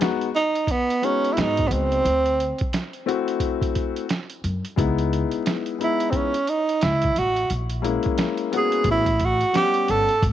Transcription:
0.00 0.26 G#3 medium
0.00 0.27 B3 medium
0.00 0.27 D#4 medium
0.00 0.27 F#4 medium
0.00 snare loud
0.00 closed hi-hat medium
0.21 closed hi-hat soft
0.35 0.72 D#4 medium
0.35 closed hi-hat medium
0.55 closed hi-hat medium
0.67 1.06 B3 medium
0.67 kick medium
0.67 closed hi-hat medium
0.90 closed hi-hat medium
1.02 1.99 G#3 medium
1.02 1.99 B3 medium
1.02 1.34 C#4 medium
1.02 2.00 D#4 medium
1.02 2.00 F#4 medium
1.02 closed hi-hat medium
1.24 closed hi-hat soft
1.33 1.42 E4 medium
1.37 1.65 G#2 medium
1.37 1.69 D#4 loud
1.37 snare loud
1.37 closed hi-hat medium
1.57 kick medium
1.57 closed hi-hat medium
1.67 1.99 C#2 medium
1.67 1.74 B3 soft
1.67 closed hi-hat medium
1.72 2.74 C4 medium
1.92 closed hi-hat soft
2.05 2.50 D2 loud
2.05 closed hi-hat medium
2.26 closed hi-hat medium
2.40 closed hi-hat medium
2.58 kick medium
2.58 closed hi-hat soft
2.73 snare medium
2.73 closed hi-hat medium
2.93 closed hi-hat soft
3.06 4.03 A3 medium
3.06 4.04 C4 medium
3.06 4.04 E4 medium
3.06 4.05 F#4 medium
3.06 closed hi-hat medium
3.28 closed hi-hat medium
3.40 kick medium
3.40 closed hi-hat medium
3.62 kick medium
3.62 closed hi-hat medium
3.75 kick medium
3.75 closed hi-hat medium
3.96 closed hi-hat soft
4.09 snare medium
4.09 closed hi-hat medium
4.30 closed hi-hat medium
4.44 4.61 F#2 medium
4.44 closed hi-hat medium
4.65 closed hi-hat soft
4.76 5.22 C#2 medium
4.76 5.74 G#3 medium
4.76 5.74 B3 medium
4.76 5.75 D#4 medium
4.76 5.75 E4 medium
4.76 kick loud
4.76 closed hi-hat medium
4.98 closed hi-hat medium
5.13 closed hi-hat medium
5.31 closed hi-hat soft
5.46 snare loud
5.46 closed hi-hat medium
5.66 closed hi-hat soft
5.78 6.30 G#3 medium
5.78 6.30 B3 medium
5.78 6.31 D#4 medium
5.78 6.31 E4 medium
5.78 closed hi-hat medium
5.84 6.12 E4 medium
6.00 closed hi-hat medium
6.10 6.17 C4 medium
6.10 kick medium
6.10 closed hi-hat medium
6.16 6.50 C#4 medium
6.34 closed hi-hat medium
6.47 6.85 D#4 medium
6.47 closed hi-hat medium
6.69 closed hi-hat soft
6.81 7.11 C#2 medium
6.81 7.20 E4 medium
6.81 snare loud
6.81 closed hi-hat medium
7.02 kick medium
7.02 closed hi-hat medium
7.16 7.45 A1 medium
7.16 7.51 F#4 medium
7.16 closed hi-hat medium
7.36 closed hi-hat soft
7.50 7.95 A#1 medium
7.50 closed hi-hat medium
7.70 closed hi-hat medium
7.82 8.50 G#3 medium
7.82 8.80 A#3 medium
7.82 8.52 C#4 medium
7.82 8.81 E4 medium
7.82 closed hi-hat medium
8.03 kick medium
8.03 closed hi-hat soft
8.18 snare loud
8.18 closed hi-hat medium
8.37 closed hi-hat soft
8.52 9.03 G#3 medium
8.52 9.03 B3 medium
8.52 9.03 C#4 medium
8.52 9.04 F#4 medium
8.52 closed hi-hat medium
8.57 8.87 G#4 medium
8.72 closed hi-hat medium
8.84 9.41 A1 loud
8.84 kick medium
8.84 closed hi-hat medium
8.91 9.26 E4 medium
9.06 kick loud
9.06 closed hi-hat medium
9.20 kick medium
9.20 closed hi-hat medium
9.25 9.56 F#4 medium
9.41 closed hi-hat soft
9.53 10.05 G3 medium
9.53 10.05 B3 soft
9.53 10.06 C#4 medium
9.53 9.91 G4 loud
9.53 10.06 F#5 medium
9.53 snare loud
9.53 closed hi-hat medium
9.74 closed hi-hat medium
9.88 10.06 G1 medium
9.88 10.24 A4 loud
9.88 closed hi-hat medium
10.09 closed hi-hat soft
10.22 10.32 G#1 loud
10.22 kick loud
10.22 closed hi-hat medium

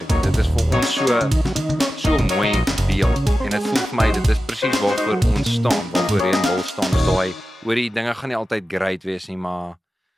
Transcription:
0.09 0.19 D#1 loud
0.09 0.21 F#3 medium
0.09 0.22 A#3 medium
0.09 0.21 D#4 medium
0.09 0.21 C#5 medium
0.09 kick loud
0.09 closed hi-hat medium
0.09 ride medium
0.23 0.31 F#1 medium
0.23 0.33 C#3 medium
0.23 closed hi-hat soft
0.23 ride soft
0.23 low conga medium
0.34 0.73 D#1 medium
0.34 kick loud
0.34 closed hi-hat soft
0.34 ride medium
0.34 muted conga medium
0.58 closed hi-hat medium
0.58 ride medium
0.72 0.80 A#1 medium
0.72 0.88 F#3 medium
0.72 0.88 D#4 medium
0.72 0.88 C#5 loud
0.72 closed hi-hat soft
0.72 muted conga medium
0.83 snare loud
0.83 closed hi-hat soft
0.83 ride medium
0.96 1.06 F#3 medium
0.96 1.05 D#4 medium
0.96 1.05 C#5 medium
0.96 snare soft
1.07 1.19 F#3 medium
1.07 1.19 A#3 medium
1.07 1.19 D#4 medium
1.07 1.19 C#5 medium
1.07 closed hi-hat medium
1.07 ride medium
1.21 1.31 C#3 medium
1.21 closed hi-hat soft
1.21 muted conga medium
1.31 1.41 D#3 medium
1.31 kick loud
1.31 closed hi-hat soft
1.31 ride medium
1.45 1.53 F#3 medium
1.45 snare soft
1.45 high conga medium
1.55 1.79 D#3 medium
1.55 closed hi-hat medium
1.55 ride medium
1.55 muted conga medium
1.69 closed hi-hat soft
1.69 high conga medium
1.80 1.90 C#4 medium
1.80 snare loud
1.80 closed hi-hat soft
1.80 ride medium
2.04 2.14 D#1 loud
2.04 2.17 F#3 medium
2.04 2.17 A#3 medium
2.04 2.17 D#4 medium
2.04 2.17 D#5 loud
2.04 kick loud
2.04 closed hi-hat medium
2.04 ride medium
2.04 muted conga medium
2.18 2.26 F#1 medium
2.18 2.28 C#3 medium
2.18 closed hi-hat soft
2.18 ride soft
2.18 low conga loud
2.29 2.41 F#3 medium
2.29 2.41 D#4 medium
2.29 2.41 C#5 loud
2.29 closed hi-hat soft
2.29 ride medium
2.43 2.59 F#3 medium
2.43 2.59 D#4 medium
2.43 2.59 D#5 loud
2.43 muted conga medium
2.53 2.63 A#1 loud
2.53 closed hi-hat medium
2.53 ride medium
2.67 2.76 F#1 soft
2.67 snare loud
2.67 closed hi-hat soft
2.78 2.96 F#1 medium
2.78 closed hi-hat soft
2.78 ride medium
2.91 ride soft
2.91 muted conga medium
3.02 3.12 A#1 medium
3.02 3.14 F#3 medium
3.02 3.15 A#3 medium
3.02 3.14 D#4 medium
3.02 3.14 C#5 medium
3.02 kick loud
3.02 closed hi-hat medium
3.02 ride medium
3.16 3.26 C#3 medium
3.16 closed hi-hat soft
3.16 ride soft
3.26 3.36 G#3 medium
3.26 kick loud
3.26 closed hi-hat soft
3.26 ride medium
3.40 3.48 C4 medium
3.51 3.74 G#3 medium
3.51 closed hi-hat medium
3.51 ride medium
3.65 snare soft
3.65 closed hi-hat soft
3.75 3.85 F#4 medium
3.75 snare loud
3.75 ride medium
4.00 4.12 G#3 medium
4.00 4.12 D#4 medium
4.00 4.12 F#4 medium
4.00 4.12 C5 medium
4.00 kick loud
4.00 closed hi-hat medium
4.00 ride medium
4.13 4.24 F#3 medium
4.13 closed hi-hat soft
4.13 ride soft
4.24 kick loud
4.24 ride medium
4.49 closed hi-hat medium
4.49 ride medium
4.62 4.78 G#3 medium
4.62 4.78 F#4 medium
4.62 4.78 C5 loud
4.62 closed hi-hat soft
4.73 snare loud
4.73 ride medium
4.87 4.96 G#3 medium
4.87 4.96 F#4 medium
4.87 4.96 C5 medium
4.87 snare soft
4.97 5.09 G#3 medium
4.97 5.10 D#4 medium
4.97 5.09 F#4 medium
4.97 5.09 C5 medium
4.97 closed hi-hat medium
4.97 ride medium
5.11 5.21 F#3 medium
5.11 closed hi-hat soft
5.22 5.31 A#2 medium
5.22 kick loud
5.22 ride medium
5.36 5.43 C#3 medium
5.36 snare soft
5.46 5.69 A#2 medium
5.46 closed hi-hat medium
5.46 ride medium
5.60 closed hi-hat soft
5.71 5.80 G#3 medium
5.71 snare loud
5.71 ride medium
5.95 6.07 F3 medium
5.95 6.07 A#3 medium
5.95 6.07 G#4 medium
5.95 6.07 D#5 loud
5.95 snare loud
6.08 6.19 G#2 medium
6.08 ride medium
6.19 6.31 A#3 medium
6.19 6.31 G#4 medium
6.19 6.31 C#5 loud
6.19 ride soft
6.33 6.42 A#3 medium
6.33 6.42 G#4 medium
6.33 6.42 D#5 loud
6.33 snare loud
6.44 6.56 A#3 medium
6.44 6.56 G#4 medium
6.44 6.56 F5 medium
6.44 snare loud
6.44 ride medium
6.58 snare soft
6.68 closed hi-hat soft
6.68 ride medium
6.82 snare medium
6.82 ride medium
6.92 7.15 D#1 loud
6.92 7.15 D#3 medium
6.92 7.11 F#3 medium
6.92 7.11 D#4 medium
6.92 7.11 C#5 loud
6.92 kick loud
6.92 crash medium

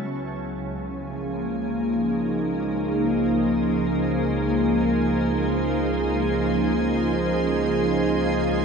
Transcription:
0.00 0.12 C#3 medium
0.00 0.11 B3 medium
0.00 0.10 E4 medium
0.00 0.11 C#5 medium
0.09 8.65 C#2 medium
0.09 8.65 C#3 medium
0.09 8.65 G#3 medium
0.63 8.65 G#4 medium
0.71 8.65 F3 medium
0.78 8.65 A#3 medium
1.58 8.65 D#4 medium
2.59 8.65 C5 medium

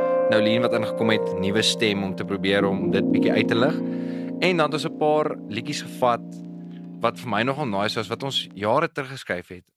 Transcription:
0.00 2.69 F2 soft
0.00 1.01 C5 medium
0.00 3.23 D5 medium
0.00 3.23 F5 medium
1.00 2.43 A#4 soft
2.60 6.79 A#1 soft
2.70 6.89 F2 soft
2.80 6.99 F3 soft
2.89 7.08 A#3 soft
2.99 7.18 C4 soft
3.08 7.27 D4 soft
3.16 7.35 A#4 soft

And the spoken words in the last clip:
Nouline wat ingekom het, nuwe stem om te probeer om dit bietjie uit te lig. En dan het ons 'n paar liedjies gevat wat vir my nogal nice was wat ons jare terug geskryf het.